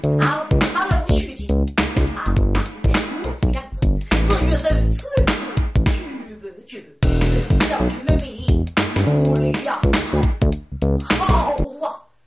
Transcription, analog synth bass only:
X:1
M:4/4
L:1/16
Q:"Swing 16ths" 1/4=103
K:D
V:1 name="Analog synth bass" clef=bass
D,,2 z C,, z2 D,, D,, z C,, C,, z C,, C,, z F,,, | G,,,2 z A,,, z2 B,,, B,,, z G,,, G,,, z A,,,2 B,,, z | A,,,2 z G,,, z2 A,,, A,,, z8 | E,,,3 G,,, B,,, B,,, z E,,, z E,,, E,,, z G,,, G,,, D,,2- |
D,,2 z C,, D,, D,, z D,, z C,, C,, z B,,, B,,, z F,,, |]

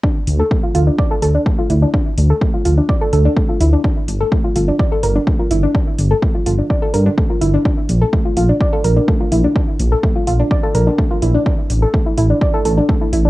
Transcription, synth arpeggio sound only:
X:1
M:4/4
L:1/16
Q:1/4=126
K:Dm
V:1 name="Synth arpeggio sound"
D z2 A A, F F D d A A D A, F E D | D z2 A A, F F D d A A D A, F E D | D z2 A A, F F D d A B D A, F E D | D z2 A A, F F D d A B D A, F E D |
D z2 A A, F F D d A B D A, F E D | D z2 A A, F F D d A B D A, F E D | D z2 A A, E E D d A A D A, E E D |]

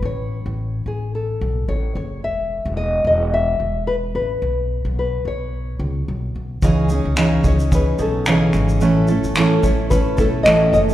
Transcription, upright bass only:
X:1
M:4/4
L:1/16
Q:"Swing 16ths" 1/4=109
K:Alyd
V:1 name="Upright bass" clef=bass
A,,,3 A,,,3 A,,,4 B,,,2 A,,,2 F,,,2 | E,,,3 E,,,3 E,,,4 E,,,4 A,,,2 | B,,,3 B,,,3 B,,,4 C,,2 B,,,2 B,,,2 | C,,3 C,,3 C,,4 B,,,4 G,,,2 |
A,,,3 A,,,3 A,,,4 B,,,2 A,,,2 F,,,2 |]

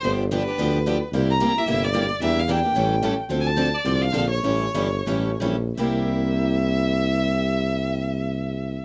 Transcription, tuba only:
X:1
M:4/4
L:1/8
Q:"Swing" 1/4=214
K:Cmix
V:1 name="Tuba" clef=bass
G,,,4 D,,4 | C,,4 G,,,4 | E,,4 A,,,4 | D,,4 C,,2 B,,,2 |
A,,,2 G,,,2 A,,,2 B,,,2 | C,,8- | C,,8 |]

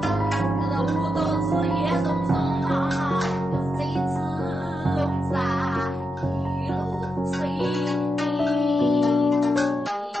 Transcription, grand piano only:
X:1
M:6/8
L:1/16
Q:3/8=50
K:F#phr
V:1 name="Grand piano"
^e b c b B b c b e b B b | f ^a c a ^A a c a f a A a | f ^a c a ^A a c a f a A a | [DFB]4 e2 [FBd]4 c2 |]
V:2 name="Grand piano" clef=bass
[^G,,,^G,,]2 [^E,C]2 [E,C]2 [G,,,G,,]2 [E,C]2 [E,C]2 | [F,,,F,,]2 [F,C]2 [F,C]2 [F,,,F,,]2 [F,C]2 [F,C]2 | [F,,,F,,]2 [F,C]2 [F,C]2 [F,,,F,,]2 [F,C]2 [F,C]2 | [B,,F,B,]6 [B,,F,B,D]6 |]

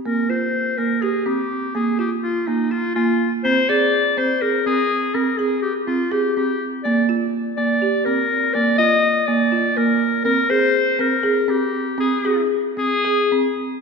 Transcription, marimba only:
X:1
M:7/8
L:1/8
Q:1/4=123
K:Ablyd
V:1 name="Marimba"
B, F2 B, G C2 | B, F2 B, F B,2 | C A2 C A C2 | C A2 C A C2 |
B, F2 B, G C2 | B, F2 B, F B,2 | C A2 C A C2 | C A2 C A C2 |]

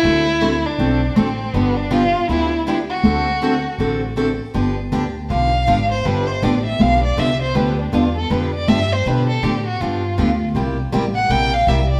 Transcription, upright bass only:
X:1
M:4/4
L:1/8
Q:"Swing" 1/4=160
K:Gmix
V:1 name="Upright bass" clef=bass
D,,4 B,,,2 A,,,2 | G,,,4 D,,4 | D,,4 A,,,4 | G,,,2 D,,2 B,,,2 _A,,,2 |
G,,,2 A,,,2 B,,,2 C,,2 | D,,2 E,,2 F,,2 G,,2 | B,,2 A,,2 G,,2 D,,2 | C,,2 A,,,2 _B,,,2 C,,2 |]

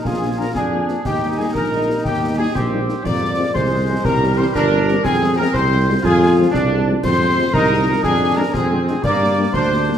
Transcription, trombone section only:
X:1
M:6/8
L:1/8
Q:3/8=120
K:Fdor
V:1 name="Trombone section"
F3 D3 | E6- | E3 C3 | B,3 A,3 |
G,3 D3 | C6 | F3 D3 | C3 E3 |
D3 C3 | B,3 D3 |]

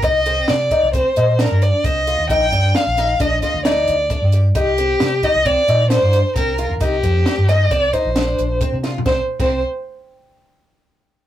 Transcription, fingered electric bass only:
X:1
M:5/4
L:1/16
Q:1/4=133
K:Cm
V:1 name="Fingered electric bass" clef=bass
C,,4 C,2 z C,,2 z B,,3 G,,2 z C,,3 E,, | B,,,2 G,,2 z B,,,3 B,,,2 z D,,3 D,,2 z G,,3 | C,,4 C,2 z C,,2 z B,,3 G,,2 z C,,3 E,, | C,,2 F,,2 z G,,3 C,,2 z B,,,3 B,,,2 z C,3 |
C,, z2 C,,2 z12 z3 |]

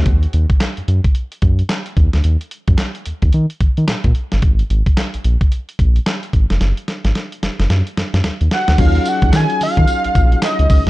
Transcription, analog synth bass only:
X:1
M:4/4
L:1/16
Q:"Swing 16ths" 1/4=110
K:Ebm
V:1 name="Analog synth bass" clef=bass
E,,2 E,, z2 G,, G,, z3 G,,2 z2 E,, =D,, | E,, z2 G,, z2 E,, E,, E, z E, E, B,, B,, z =G,,, | A,,,2 A,,, z2 B,,, B,,, z3 B,,,2 z2 A,,, F,,, | G,,, z2 A,,, z2 G,,, G,,, G,, z G,, G,, E,, E,, z =D,, |
E,,2 z E,, E, z E, E, z B,,, B,,,2 z D,, D,, =D,, |]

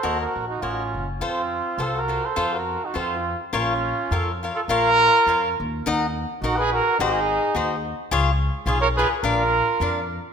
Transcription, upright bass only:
X:1
M:2/4
L:1/8
Q:"Swing" 1/4=104
K:Bbm
V:1 name="Upright bass" clef=bass
E,, B,,, =A,,, G,,, | F,,2 C,,2 | F,,2 F,,2 | B,,,2 F,,2 |
B,,,2 F,, E,, | [K:Ebm] E,,2 B,,,2 | A,,,2 E,,2 | D,,2 C,,2 |
B,,,2 F,,2 |]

